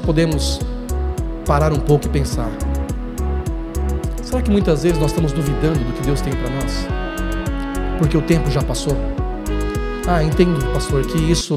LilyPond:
<<
  \new Staff \with { instrumentName = "Viola" } { \time 4/4 \key fis \dorian \tempo 4 = 105 r1 | r1 | r8 a'8 gis'4 fis'4 e'4 | dis'4 cis'4 b4. r8 |
r8 gis'4. fis'4. b8 | }
  \new Staff \with { instrumentName = "Felt piano" } { \time 4/4 \key fis \dorian dis'16 cis'16 cis'8 b8 fis'8 e'8 fis'8 e'16 b16 b8 | dis'16 cis'16 cis'8 b8 fis'8 e'8 fis'8 e'16 b16 b8 | fis'16 e'16 e'8 cis'8 fis'8 e'8 fis'8 e'16 cis'16 cis'8 | fis'16 e'16 e'8 cis'8 fis'8 e'8 fis'8 e'16 cis'16 cis'8 |
fis'16 dis'16 dis'8 b8 fis'8 e'8 fis'8 dis'16 b16 b8 | }
  \new Staff \with { instrumentName = "String section" } { \time 4/4 \key fis \dorian <cis e gis b>1~ | <cis e gis b>1 | <fis a cis'>1~ | <fis a cis'>1 |
<gis dis' fis' b'>1 | }
  \new Staff \with { instrumentName = "Analog synth bass" } { \clef bass \time 4/4 \key fis \dorian r8 cis,8 r8 cis,8 r8 cis,8 r8 cis,8 | r8 cis,8 r8 cis,8 r8 cis,8 r8 cis,8 | r8 fis,,8 r8 fis,,8 r8 fis,,8 r8 fis,,8 | r8 fis,,8 r8 fis,,8 r8 fis,,8 r8 fis,,8 |
r8 gis,,8 r8 gis,,8 r8 gis,,8 r8 gis,,8 | }
  \new DrumStaff \with { instrumentName = "Drums" } \drummode { \time 4/4 bd8 hh16 hh16 <hh bd>8 hh8 <hh bd>8 hh16 hh16 <hh bd>16 hh16 hh8 | bd8 hh16 hh16 <hh bd>8 hh8 <hh bd>8 hh16 hh16 <hh bd>16 hh16 hh8 | bd8 hh16 hh16 <hh bd>8 hh8 <hh bd>8 hh16 hh16 <hh bd>16 hh16 hh8 | bd8 hh16 hh16 <hh bd>8 hh8 <hh bd>8 hh16 hh16 <hh bd>16 hh16 hh8 |
bd8 hh16 hh16 <hh bd>8 hh8 <hh bd>8 hh16 hh16 <hh bd>16 hh16 hh8 | }
>>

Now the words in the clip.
podemos parar um pouco e pensar: será que muitas vezes nós estamos duvidando do que Deus tem para nós? Porque o tempo já passou. Ah, entendo, pastor, que isso